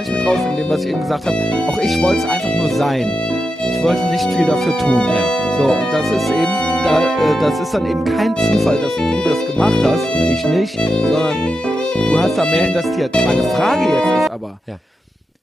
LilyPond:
<<
  \new Staff \with { instrumentName = "Violin" } { \time 2/4 \tempo 4 = 101 dis''8 b'16 c''8. r8 | e''8 fis''8 g''8. fis''16 | e''8 c''8 e''4 | e''8 fis''4~ fis''16 g''16 |
fis''8 e''4 e''16 dis''16~ | dis''16 e''16 fis''4 e''8 | a'4 r4 | e''16 c''8 b'16 a'16 b'8 c''16 |
b'8 c''16 e''8. r8 | e''16 c''8 b'16 a'16 b'8 c''16 | b'8 c''16 e''8. r8 | e''16 c''8 b'16 a'16 b'8 c''16 | }
  \new Staff \with { instrumentName = "Trombone" } { \time 2/4 r2 | r2 | r2 | b2~ |
b2 | c'2~ | c'4 c'8 e'8 | r2 |
r2 | r2 | r2 | dis'2 | }
  \new Staff \with { instrumentName = "Upright piano" } { \time 2/4 r8 <fis b fis'>16 r8. <fis b fis'>16 r16 | r8 <a c' e'>16 r8. <a c' e'>16 r16 | r8 <a c' e'>16 r8. <a c' e'>16 r16 | r8 <fis b dis'>16 r8. <fis b fis'>16 r16 |
r8 <fis b dis'>16 r8. <fis b dis'>16 r16 | r8 <a c' e'>16 r8. <a c' e'>16 r16 | r8 <a c' fis'>16 r8. <a c' e'>16 r16 | r8 <a c' e'>16 r8. <a c' e'>16 r16 |
r8 <a c' g'>16 r8. <a c' dis'>16 r16 | r8 <a c' e'>16 r8. <a c' g'>16 r16 | r8 <a c' dis'>16 r8. <a c' e'>16 r16 | r8 <fis b dis'>16 r8. <fis b dis'>16 r16 | }
  \new Staff \with { instrumentName = "Tuba" } { \clef bass \time 2/4 b,,4 fis,4 | a,,4 e,4 | a,,4 a,,4 | b,,4 fis,4 |
b,,4 gis,,4 | a,,4 e,4 | a,,4 e,4 | a,,4 e,8 r8 |
a,,4 e,8 r8 | a,,4 e,8 r8 | a,,4 fis,8 r8 | b,,4 fis,8 r8 | }
>>